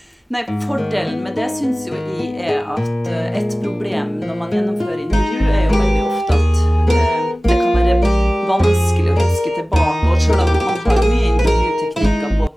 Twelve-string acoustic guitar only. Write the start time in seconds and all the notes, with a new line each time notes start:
5.13 D#4
5.73 G4
6.32 G#4
6.90 A#4
7.48 F4
8.05 G4
8.63 G#4
9.20 A#4
9.76 D#4
10.33 G4
10.41 G4
10.47 G4
10.54 G4
10.60 G4
10.68 G4
10.75 G4
10.90 G#4
10.96 G4
11.02 G#4
11.39 B4
11.47 A#4
11.96 E4
12.04 D#4